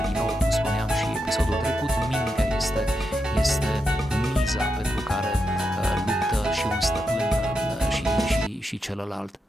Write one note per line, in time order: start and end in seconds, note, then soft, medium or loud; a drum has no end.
0.00 0.14 F#1 medium
0.00 0.27 F#5 loud
0.04 cross-stick medium
0.04 shaker soft
0.15 0.39 G#1 medium
0.15 0.38 E4 medium
0.15 0.38 G#4 medium
0.15 0.38 C#5 medium
0.15 closed hi-hat medium
0.15 shaker medium
0.28 cross-stick medium
0.28 closed hi-hat medium
0.28 shaker soft
0.41 1.05 A1 loud
0.41 0.53 E5 loud
0.41 kick loud
0.41 closed hi-hat medium
0.41 shaker loud
0.53 0.60 E4 medium
0.53 0.60 A4 medium
0.53 0.61 B4 medium
0.65 0.80 E4 medium
0.65 0.80 A4 medium
0.65 0.80 C#5 medium
0.65 0.91 F#5 medium
0.65 closed hi-hat medium
0.65 shaker medium
0.78 closed hi-hat medium
0.89 1.12 E4 medium
0.89 1.12 A4 medium
0.89 1.12 B4 medium
0.89 1.16 G#5 loud
0.89 kick medium
0.89 closed hi-hat medium
0.89 shaker loud
1.03 cross-stick medium
1.14 1.36 E2 medium
1.14 1.21 A5 loud
1.14 closed hi-hat medium
1.14 shaker medium
1.23 1.28 A5 medium
1.27 1.42 E4 medium
1.27 1.42 A4 medium
1.27 1.43 B4 medium
1.27 1.36 A5 medium
1.27 closed hi-hat medium
1.27 shaker soft
1.37 2.25 E2 medium
1.37 1.43 A5 medium
1.37 kick loud
1.37 closed hi-hat medium
1.37 shaker loud
1.45 1.51 A5 medium
1.52 1.59 E4 medium
1.52 1.59 A4 medium
1.52 1.59 C#5 medium
1.52 1.59 A5 medium
1.52 shaker soft
1.60 1.79 E4 medium
1.60 1.66 A5 medium
1.64 1.79 A4 medium
1.64 1.80 B4 medium
1.64 1.73 A5 medium
1.64 closed hi-hat medium
1.64 shaker medium
1.74 1.81 A5 medium
1.74 closed hi-hat medium
1.82 1.88 A5 medium
1.88 2.04 E4 medium
1.88 2.04 A4 medium
1.88 2.04 C#5 medium
1.88 1.96 A5 medium
1.88 kick loud
1.88 closed hi-hat medium
1.88 shaker loud
1.97 2.05 A5 medium
2.02 cross-stick medium
2.13 2.36 E4 medium
2.13 2.36 A4 medium
2.13 2.36 C#5 medium
2.13 2.37 F#5 medium
2.13 closed hi-hat medium
2.13 shaker medium
2.26 cross-stick medium
2.26 closed hi-hat medium
2.26 shaker soft
2.38 3.03 F#1 loud
2.38 2.77 E5 medium
2.38 kick loud
2.38 closed hi-hat medium
2.38 shaker loud
2.51 2.58 F#4 medium
2.51 2.58 A4 medium
2.51 2.59 C#5 medium
2.51 shaker soft
2.62 2.78 F#4 medium
2.62 2.78 A4 medium
2.62 2.78 C#5 medium
2.62 closed hi-hat medium
2.62 shaker medium
2.76 3.11 C#5 medium
2.76 closed hi-hat medium
2.87 3.10 F#4 medium
2.87 3.10 A4 medium
2.87 3.10 C#5 medium
2.87 kick medium
2.87 closed hi-hat medium
2.87 shaker loud
3.00 cross-stick medium
3.00 shaker soft
3.12 3.34 C#2 medium
3.12 3.24 C#5 medium
3.12 closed hi-hat medium
3.12 shaker medium
3.24 3.39 F#4 medium
3.24 3.40 A4 medium
3.24 3.40 C#5 medium
3.24 closed hi-hat medium
3.24 shaker soft
3.37 4.23 C#2 medium
3.37 3.83 E5 loud
3.37 kick loud
3.37 closed hi-hat medium
3.37 shaker medium
3.48 3.57 F#4 medium
3.48 3.57 A4 medium
3.48 3.57 C#5 medium
3.48 shaker soft
3.61 3.77 F#4 medium
3.61 3.77 A4 medium
3.61 3.77 C#5 medium
3.61 closed hi-hat medium
3.61 shaker medium
3.75 closed hi-hat medium
3.85 4.02 F#4 medium
3.85 4.02 A4 medium
3.85 4.02 C#5 medium
3.85 4.21 F#5 loud
3.85 kick loud
3.85 closed hi-hat medium
3.85 shaker loud
3.99 cross-stick medium
4.10 4.33 F#4 medium
4.10 4.33 A4 medium
4.10 4.34 C#5 medium
4.10 closed hi-hat medium
4.10 shaker medium
4.23 cross-stick medium
4.23 closed hi-hat medium
4.23 shaker soft
4.36 5.00 B1 loud
4.36 4.61 D#5 loud
4.36 kick loud
4.36 closed hi-hat medium
4.36 shaker medium
4.47 4.55 D#4 medium
4.47 4.56 F#4 medium
4.47 4.56 B4 medium
4.47 shaker soft
4.59 4.75 D#4 medium
4.59 4.75 F#4 medium
4.59 4.76 G#4 medium
4.59 5.06 F#5 loud
4.59 closed hi-hat medium
4.59 shaker medium
4.73 closed hi-hat medium
4.85 5.07 D#4 medium
4.85 5.07 F#4 medium
4.85 5.08 B4 medium
4.85 kick medium
4.85 closed hi-hat medium
4.85 shaker loud
4.97 cross-stick medium
4.97 shaker soft
5.09 5.31 F#2 medium
5.09 5.16 G#5 medium
5.09 closed hi-hat medium
5.09 shaker medium
5.17 5.24 G#5 medium
5.22 5.37 D#4 medium
5.22 5.37 F#4 medium
5.22 5.37 C#5 medium
5.22 5.31 G#5 medium
5.22 closed hi-hat medium
5.22 shaker soft
5.32 6.20 F#2 loud
5.32 5.39 G#5 medium
5.32 kick loud
5.32 closed hi-hat medium
5.32 shaker loud
5.41 5.47 G#5 medium
5.47 5.54 D#4 medium
5.47 5.54 F#4 medium
5.47 5.55 G#4 medium
5.47 5.55 G#5 medium
5.47 shaker soft
5.56 5.74 D#4 medium
5.56 5.74 F#4 medium
5.56 5.74 B4 medium
5.56 5.62 G#5 medium
5.56 closed hi-hat medium
5.56 shaker medium
5.63 5.69 G#5 medium
5.70 5.77 G#5 medium
5.70 closed hi-hat medium
5.78 5.84 G#5 medium
5.83 5.99 D#4 medium
5.83 5.99 F#4 medium
5.83 5.99 B4 medium
5.83 5.92 G#5 medium
5.83 kick loud
5.83 closed hi-hat medium
5.83 shaker loud
5.93 6.00 G#5 medium
5.97 cross-stick medium
6.07 6.30 D#4 medium
6.07 6.31 F#4 medium
6.07 6.31 G#4 medium
6.07 6.15 A5 medium
6.07 closed hi-hat medium
6.07 shaker medium
6.21 6.67 G#5 medium
6.21 cross-stick medium
6.21 closed hi-hat medium
6.21 shaker soft
6.33 6.97 E2 loud
6.33 kick loud
6.33 closed hi-hat medium
6.33 shaker loud
6.44 6.52 E4 medium
6.44 6.53 G#4 medium
6.44 6.53 B4 medium
6.57 6.73 E4 medium
6.57 6.73 G#4 medium
6.57 6.73 B4 medium
6.57 closed hi-hat medium
6.57 shaker medium
6.70 7.09 F#5 medium
6.70 closed hi-hat medium
6.70 shaker soft
6.82 7.05 E4 medium
6.82 7.05 G#4 medium
6.82 7.05 C#5 medium
6.82 kick medium
6.82 closed hi-hat medium
6.82 shaker loud
6.95 cross-stick medium
6.95 shaker soft
7.07 7.28 B1 medium
7.07 7.30 E5 medium
7.07 closed hi-hat medium
7.07 shaker medium
7.19 7.34 E4 medium
7.19 7.35 G#4 medium
7.19 7.35 B4 medium
7.19 closed hi-hat medium
7.19 shaker soft
7.32 7.74 B1 medium
7.32 8.02 E5 medium
7.32 kick loud
7.32 cross-stick medium
7.32 closed hi-hat medium
7.32 shaker loud
7.43 7.51 E4 medium
7.43 7.51 G#4 medium
7.43 7.52 C#5 medium
7.43 shaker soft
7.55 7.71 E4 medium
7.55 7.71 G#4 medium
7.55 7.71 B4 medium
7.55 closed hi-hat medium
7.55 shaker medium
7.69 closed hi-hat medium
7.69 shaker soft
7.80 8.03 C#2 medium
7.80 7.96 E4 medium
7.80 7.96 G#4 medium
7.80 7.96 C#5 medium
7.80 kick medium
7.80 closed hi-hat medium
7.80 shaker medium
7.93 cross-stick medium
7.93 shaker soft
8.05 8.28 B1 medium
8.05 8.28 E4 medium
8.05 8.28 G#4 medium
8.05 8.28 B4 medium
8.05 snare medium
8.18 snare loud
8.18 shaker soft
8.30 8.47 A1 medium
8.30 8.47 E5 medium
8.30 kick loud
8.30 crash loud
8.30 shaker loud
8.41 8.47 E4 medium
8.41 8.47 A4 medium
8.41 8.47 B4 medium
8.41 shaker soft